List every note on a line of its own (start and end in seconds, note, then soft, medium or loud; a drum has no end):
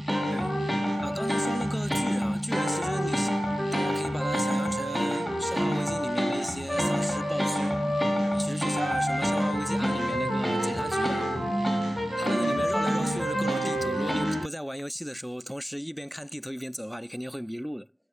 0.00 0.27 G1 medium
0.08 0.30 D4 medium
0.08 0.30 G4 medium
0.08 0.30 A#4 medium
0.08 0.25 C5 medium
0.08 bombo rim medium
0.08 high conga medium
0.08 short guiro medium
0.23 0.39 A#4 medium
0.23 bombo rim medium
0.23 high conga medium
0.23 short guiro medium
0.39 0.63 D2 loud
0.39 0.88 G4 medium
0.39 bombo low medium
0.39 bombo rim medium
0.39 high conga soft
0.39 long guiro medium
0.69 0.94 A#1 medium
0.69 0.90 D4 medium
0.69 0.91 G4 medium
0.69 0.91 A#4 medium
0.69 bombo rim medium
0.69 high conga medium
0.69 short guiro medium
0.84 1.00 D4 medium
0.84 bombo rim medium
0.84 short guiro medium
1.00 1.49 G1 medium
1.00 1.15 D4 medium
1.00 bombo low medium
1.00 bombo rim medium
1.00 long guiro medium
1.16 1.31 G4 medium
1.16 high conga soft
1.29 1.51 D4 medium
1.29 1.51 G4 medium
1.29 1.60 G4 loud
1.29 1.52 A#4 medium
1.29 bombo rim medium
1.29 high conga medium
1.29 short guiro medium
1.45 bombo rim medium
1.45 high conga medium
1.45 short guiro medium
1.61 1.85 D2 loud
1.61 bombo low medium
1.61 bombo rim medium
1.61 high conga soft
1.61 long guiro medium
1.91 2.16 A#1 medium
1.91 2.12 D4 medium
1.91 2.13 G4 medium
1.91 2.13 A#4 medium
1.91 bombo low medium
1.91 bombo rim medium
1.91 high conga medium
1.91 low conga medium
1.91 short guiro medium
2.06 bombo rim medium
2.06 high conga medium
2.06 short guiro medium
2.22 2.71 G1 medium
2.22 bombo low medium
2.22 bombo rim medium
2.22 long guiro medium
2.37 high conga soft
2.51 2.74 D4 medium
2.51 2.74 G4 medium
2.51 2.74 A4 medium
2.51 2.69 C5 loud
2.51 bombo rim medium
2.51 high conga medium
2.51 short guiro medium
2.67 2.81 A#4 medium
2.67 bombo rim medium
2.67 short guiro medium
2.82 3.07 D2 loud
2.82 3.30 G4 medium
2.82 bombo low medium
2.82 bombo rim medium
2.82 high conga soft
2.82 long guiro medium
3.13 3.38 A#1 medium
3.13 3.35 D4 medium
3.13 3.35 G4 medium
3.13 3.35 A#4 medium
3.13 bombo rim medium
3.13 high conga medium
3.13 short guiro medium
3.28 3.43 D4 medium
3.28 bombo rim medium
3.28 high conga medium
3.28 short guiro medium
3.43 3.92 G1 medium
3.43 3.58 D4 medium
3.43 bombo low medium
3.43 bombo rim medium
3.43 long guiro medium
3.58 3.73 G4 medium
3.58 high conga soft
3.58 low conga medium
3.73 3.95 D4 medium
3.73 3.95 G4 medium
3.73 4.04 G4 medium
3.73 3.96 A#4 medium
3.73 bombo rim medium
3.73 high conga medium
3.73 short guiro medium
3.90 bombo rim medium
3.90 short guiro medium
4.04 4.29 D2 loud
4.04 bombo low medium
4.04 bombo rim medium
4.04 high conga soft
4.04 long guiro medium
4.20 4.64 C5 loud
4.34 4.60 A#1 medium
4.34 4.56 D4 medium
4.34 4.56 G4 medium
4.34 4.56 A#4 medium
4.34 bombo rim medium
4.34 high conga medium
4.34 low conga medium
4.34 short guiro medium
4.50 bombo rim medium
4.50 high conga medium
4.50 short guiro medium
4.65 5.14 A#1 medium
4.65 4.98 C5 medium
4.65 bombo low medium
4.65 bombo rim medium
4.65 long guiro medium
4.81 high conga soft
4.95 5.17 D4 medium
4.95 5.17 F4 medium
4.95 5.17 A#4 medium
4.95 5.28 A#4 medium
4.95 bombo rim medium
4.95 high conga medium
4.95 short guiro medium
5.11 bombo rim medium
5.11 short guiro medium
5.26 5.51 F2 loud
5.26 5.41 G4 medium
5.26 bombo low medium
5.26 bombo rim medium
5.26 high conga soft
5.26 long guiro medium
5.43 5.57 A#4 medium
5.56 5.81 D2 medium
5.56 5.78 D4 medium
5.56 5.78 F4 medium
5.56 5.74 F4 medium
5.56 5.78 A#4 medium
5.56 bombo rim medium
5.56 high conga medium
5.56 short guiro medium
5.72 6.31 D4 loud
5.72 bombo rim medium
5.72 short guiro medium
5.87 6.36 A#1 medium
5.87 bombo low medium
5.87 bombo rim medium
5.87 long guiro medium
6.03 high conga soft
6.18 6.39 D4 medium
6.18 6.39 F4 medium
6.18 6.40 G4 medium
6.18 bombo rim medium
6.18 high conga medium
6.18 short guiro medium
6.32 bombo rim medium
6.32 short guiro medium
6.48 6.73 F2 loud
6.48 bombo low medium
6.48 bombo rim medium
6.48 high conga soft
6.48 long guiro medium
6.69 6.80 D5 loud
6.78 7.03 D2 medium
6.78 7.00 D4 medium
6.78 7.00 F4 medium
6.78 7.00 A#4 medium
6.78 6.89 C5 medium
6.78 bombo low medium
6.78 bombo rim medium
6.78 high conga medium
6.78 low conga medium
6.78 short guiro medium
6.88 6.97 D5 medium
6.94 7.11 D5 loud
6.94 bombo rim medium
6.94 short guiro medium
7.09 7.58 G1 loud
7.09 7.18 C5 medium
7.09 bombo low medium
7.09 bombo rim medium
7.09 long guiro medium
7.19 7.29 D5 medium
7.25 high conga soft
7.30 7.41 D5 medium
7.39 7.61 D4 medium
7.39 7.61 G4 medium
7.39 7.61 A#4 medium
7.39 7.49 C5 medium
7.39 bombo rim medium
7.39 high conga loud
7.39 short guiro medium
7.50 7.59 D5 medium
7.55 8.48 D5 loud
7.55 bombo rim medium
7.55 high conga medium
7.55 short guiro medium
7.70 7.95 D2 loud
7.70 bombo low medium
7.70 bombo rim medium
7.70 high conga soft
7.70 long guiro medium
8.01 8.25 A#1 medium
8.01 8.22 D4 medium
8.01 8.22 G4 medium
8.01 8.22 A#4 medium
8.01 bombo rim medium
8.01 high conga medium
8.01 short guiro medium
8.16 bombo rim medium
8.16 high conga medium
8.16 short guiro medium
8.31 8.80 G1 medium
8.31 bombo low medium
8.31 bombo rim medium
8.31 long guiro medium
8.47 high conga soft
8.47 low conga medium
8.61 8.83 D4 medium
8.61 8.83 G4 medium
8.61 8.83 C5 loud
8.61 bombo rim medium
8.61 high conga loud
8.61 short guiro medium
8.76 9.06 G5 loud
8.76 bombo rim medium
8.76 short guiro medium
8.91 9.16 D2 loud
8.91 bombo low medium
8.91 bombo rim medium
8.91 high conga soft
8.91 long guiro medium
9.07 9.22 F5 medium
9.22 9.47 A#1 medium
9.22 9.44 D4 medium
9.22 9.44 G4 medium
9.22 9.44 A#4 medium
9.22 9.39 D5 medium
9.22 bombo low medium
9.22 bombo rim medium
9.22 high conga medium
9.22 low conga medium
9.22 short guiro medium
9.37 9.52 C5 loud
9.37 bombo rim medium
9.37 high conga medium
9.37 short guiro medium
9.53 10.14 F1 medium
9.53 9.67 A4 medium
9.53 bombo low medium
9.53 high conga soft
9.53 long guiro medium
9.69 9.76 A#4 medium
9.69 high conga medium
9.82 10.04 C4 medium
9.82 10.04 F4 medium
9.82 10.04 A4 medium
9.82 9.97 C5 medium
9.82 bombo rim medium
9.82 high conga medium
9.82 short guiro medium
9.98 10.31 C5 loud
9.98 short guiro medium
10.14 10.26 C2 loud
10.14 bombo low medium
10.14 high conga soft
10.14 low conga medium
10.14 long guiro medium
10.29 10.62 A4 loud
10.29 high conga medium
10.44 10.74 A1 medium
10.44 10.66 C4 medium
10.44 10.66 F4 medium
10.44 10.66 A4 medium
10.44 bombo rim medium
10.44 high conga medium
10.44 short guiro medium
10.59 10.75 A#4 medium
10.59 short guiro medium
10.74 11.37 F1 medium
10.74 10.90 A4 medium
10.74 bombo low medium
10.74 high conga soft
10.74 low conga medium
10.74 long guiro medium
10.91 11.23 G4 loud
11.04 11.27 C4 medium
11.04 11.27 F4 medium
11.04 11.27 A4 medium
11.04 bombo rim medium
11.04 high conga medium
11.04 short guiro medium
11.20 11.38 A4 medium
11.20 short guiro medium
11.35 11.47 C2 loud
11.35 11.82 F4 medium
11.35 bombo low medium
11.35 high conga soft
11.35 low conga medium
11.35 long guiro medium
11.51 high conga medium
11.65 11.96 A1 medium
11.65 11.88 C4 medium
11.65 11.88 F4 medium
11.65 11.88 A4 medium
11.65 bombo rim medium
11.65 high conga medium
11.65 short guiro medium
11.81 short guiro medium
11.96 12.56 A#1 loud
11.96 12.03 A#4 loud
11.96 bombo low medium
11.96 high conga soft
11.96 long guiro medium
12.12 12.29 C5 loud
12.26 12.48 A#3 medium
12.26 12.48 D4 medium
12.26 12.48 F4 medium
12.26 12.42 D5 loud
12.26 bombo rim medium
12.26 high conga loud
12.26 short guiro medium
12.42 12.71 D5 loud
12.42 short guiro medium
12.56 12.69 F2 loud
12.56 bombo low medium
12.56 high conga soft
12.56 low conga medium
12.56 long guiro medium
12.72 13.01 A4 loud
12.72 high conga medium
12.87 13.18 D2 medium
12.87 13.09 A#3 medium
12.87 13.09 D4 medium
12.87 13.09 G4 medium
12.87 bombo rim medium
12.87 high conga medium
12.87 short guiro medium
13.03 13.17 A#4 medium
13.03 short guiro medium
13.18 13.78 C2 medium
13.18 13.33 C5 loud
13.18 bombo low medium
13.18 high conga soft
13.18 long guiro medium
13.33 14.21 C5 loud
13.33 high conga medium
13.48 13.70 C4 medium
13.48 13.70 D#4 medium
13.48 13.70 G4 medium
13.48 bombo rim medium
13.48 high conga medium
13.48 short guiro medium
13.63 13.94 G4 loud
13.63 short guiro medium
13.78 13.91 G2 loud
13.78 bombo low medium
13.78 high conga soft
13.78 low conga medium
13.78 long guiro medium
13.93 14.25 D4 loud
13.93 high conga medium
14.09 14.40 D#2 medium
14.09 14.30 C4 medium
14.09 14.31 D#4 medium
14.09 14.31 A4 loud
14.09 bombo rim medium
14.09 high conga medium
14.09 low conga medium
14.09 short guiro medium
14.24 14.41 D#4 medium
14.24 short guiro medium
14.40 14.46 F2 medium
14.40 14.46 F4 loud
14.40 bombo low medium
14.40 high conga soft
14.40 long guiro medium